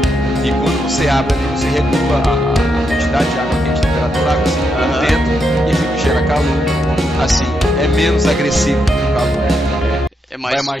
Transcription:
<<
  \new Staff \with { instrumentName = "Ambient pad" } { \time 4/4 \key des \major \tempo 4 = 95 <c' f'' aes''>1 | <bes' ees'' ges''>1~ | <bes' ees'' ges''>1 | <aes' f'' c'''>1 | }
  \new Staff \with { instrumentName = "Electric slide guitar" } { \time 4/4 \key des \major aes'4. r4. bes'8 aes'8 | bes'8 ees''4. des''8 c''4. | bes'8 c''4 bes'2 r8 | aes'4 c''4 ees''2 | }
  \new Staff \with { instrumentName = "Clean electric guitar" } { \time 4/4 \key des \major <aes c' f'>8 aes8 f'8 aes8 c'8 f'8 c'8 f'8 | bes8 bes8 ges'8 bes8 des'8 ges'8 des'8 ges'8 | bes8 bes8 ges'8 bes8 des'8 ges'8 des'8 ges'8 | f8 aes8 f'8 aes8 c'8 f'4 f'8 | }
  \new Staff \with { instrumentName = "Overdriven electric guitar" } { \time 4/4 \key des \major <des aes c' f'>4 <des aes c' f'>4 <des aes c' f'>4 <des aes c' f'>4 | <ees ges des' ees' bes'>4 <ges des' ees' bes'>4 <ges des' ees' bes'>4 <ges des' ees' bes'>4 | <ees ges des' ees' bes'>2 <ges des' ees' bes'>4 <ges des' ees' bes'>4 | <des aes c' f' aes'>4 <aes c' f' aes'>4 <aes c' f' aes'>4 <aes c' f' aes'>4 | }
  \new Staff \with { instrumentName = "Analog synth bass" } { \clef bass \time 4/4 \key des \major des,8 des,8. r16 des,8 des,8 des,8 des,8 des,8 | ees,8 ees,8. r16 ees,8 ees,8 ees,8 ees,8 ees,8 | ees,8 ees,8. r16 ees,8 ees,8 ees,8 ees,8 ees,8 | des,8 des,8. r16 des,8 des,8 des,8 des,8 des,8 | }
  \new DrumStaff \with { instrumentName = "Drums" } \drummode { \time 4/4 <bd tamb tomfh>8 tamb16 tomfh16 <sn tamb>8 <tamb tomfh>8 <bd tamb tomfh>8 tamb16 tomfh16 <sn tamb>16 tomfh16 bd8 | <bd tamb tomfh>8 tamb16 tomfh16 <sn tamb>8 <tamb tomfh>8 <bd tamb tomfh>8 tamb16 tomfh16 <sn tamb>16 tomfh8. | <bd tamb tomfh>8 tamb16 tomfh16 <sn tamb>8 <tamb tomfh>8 <tamb tomfh>8 tamb16 tomfh16 <sn tamb>16 tomfh16 bd8 | <bd tamb tomfh>8 tamb8 <sn tamb>8 <tamb tomfh>8 <bd tamb tomfh>8 tamb16 tomfh16 <sn tamb>16 tomfh8. | }
>>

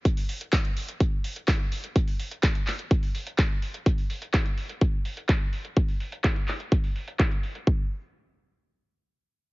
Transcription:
\new DrumStaff \with { instrumentName = "Drums" } \drummode { \time 4/4 \tempo 4 = 126 <hh bd>16 hho16 hho16 hh16 <hc hh bd>16 hh16 hho16 hh16 <hh bd>8 hho16 hh16 <hc hh bd>8 hho16 hh16 | <hh bd>16 hho16 hho16 hh16 <hc hh bd>16 hh16 <hc hho>16 hh16 <hh bd>16 hho16 hho16 hh16 <hc hh bd>8 hho16 hh16 | <hh bd>16 hho16 hho16 hh16 <hc hh bd>16 hh16 hho16 hh16 <hh bd>8 hho16 hh16 <hc hh bd>8 hho16 hh16 | <hh bd>16 hho16 hho16 hh16 <hc hh bd>16 hh16 <hc hho>16 hh16 <hh bd>16 hho16 hho16 hh16 <hc hh bd>16 hh16 hho16 hh16 |
bd4 r4 r4 r4 | }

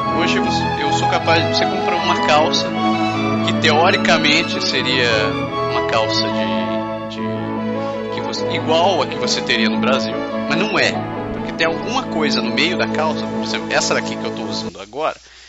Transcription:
<<
  \new Staff \with { instrumentName = "Violin section" } { \time 3/4 \key a \major \tempo 4 = 152 r4 gis''8 a''8 \tuplet 3/2 { gis''4 fis''8 } | gis''8 e''8 fis''8 gis''8 b''4 | r4 cis'''8 e'''8 \tuplet 3/2 { d'''4 cis'''8 } | r4 e'''8 fis'''8 \tuplet 3/2 { e'''4 d'''8 } |
r4 cis'''8 d'''8 cis'''8 b''8 | b''4 a''4. r8 | r4 b'8 cis''8 \tuplet 3/2 { b'4 a'8 } | b'8 fis'8 gis'8 a'8 b'4 |
r4 cis''8 d''8 \tuplet 3/2 { cis''4 a'8 } | b'8 fis'8 gis'8 a'8 b'4 | a'2.~ | a'2. | }
  \new Staff \with { instrumentName = "Violin section" } { \time 3/4 \key a \major gis''2. | e''2 d''4 | cis''4 fis''4 e''4 | d''4 cis''2 |
b'4 cis''4 e''4 | e''2~ e''8 r8 | e'8 <cis' a'>8 e'8 <cis' a'>8 e'8 <cis' a'>8 | <b e'>8 <d' gis'>8 <b e'>8 <d' gis'>8 <b e'>8 <d' gis'>8 |
e'8 <cis' a'>8 e'8 <cis' a'>8 e'8 <cis' a'>8 | <b e'>8 <d' gis'>8 <b e'>8 <d' gis'>8 <b e'>8 <d' gis'>8 | <cis' e'>2.~ | <cis' e'>2. | }
  \new Staff \with { instrumentName = "Viola section" } { \time 3/4 \key a \major << { e'8 gis'8 e'8 gis'8 e'8 gis'8 | e'8 gis'8 e'8 gis'8 e'8 gis'8 | e'2. | d'2. |
e'4 a'4 gis'4 | cis''4 cis''4. r8 | a8 cis'8 a8 cis'8 a8 cis'8 | gis8 b8 gis8 b8 gis8 b8 |
a8 cis'8 a8 cis'8 a8 cis'8 | gis8 b8 gis8 b8 gis8 b8 | a2.~ | a2. | } \\ { gis8 b8 gis8 b8 gis8 b8 | gis8 b8 gis8 b8 gis8 b8 | cis8 e8 a8 e8 cis8 e8 | d8 fis8 a8 b8 a8 fis8 |
d'4 cis'4 e'4 | e'4 e'4. r8 | a8 e8 a8 e8 a8 e8 | d8 e8 d8 e8 d8 e8 |
a8 e8 a8 e8 a8 e8 | d8 e8 d8 e8 d8 e8 | e2.~ | e2. | } >> }
  \new Staff \with { instrumentName = "Cello section" } { \clef bass \time 3/4 \key a \major e,4 e,4 e,4 | gis,4 gis,4 gis,4 | a,2.~ | a,2. |
gis,4 e,4 e,4 | a,2~ a,8 r8 | a,4 a,4 a,4 | a,4 a,4 a,4 |
a,4 a,4 a,4 | a,4 a,4 a,4 | a,2.~ | a,2. | }
  \new Staff \with { instrumentName = "Double bass section" } { \clef bass \time 3/4 \key a \major e,,4 e,,4 e,,4 | gis,,4 gis,,4 gis,,4 | a,,2.~ | a,,2. |
gis,,4 e,,4 e,,4 | a,,2~ a,,8 r8 | r2. | r2. |
r2. | r2. | r2. | r2. | }
>>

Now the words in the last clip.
Hoje eu sou capaz. Você compra uma calça que teoricamente seria uma calça de, de que você, igual a que você teria no Brasil, mas não é, porque tem alguma coisa no meio da calça, como por exemplo essa daqui que eu estou usando agora,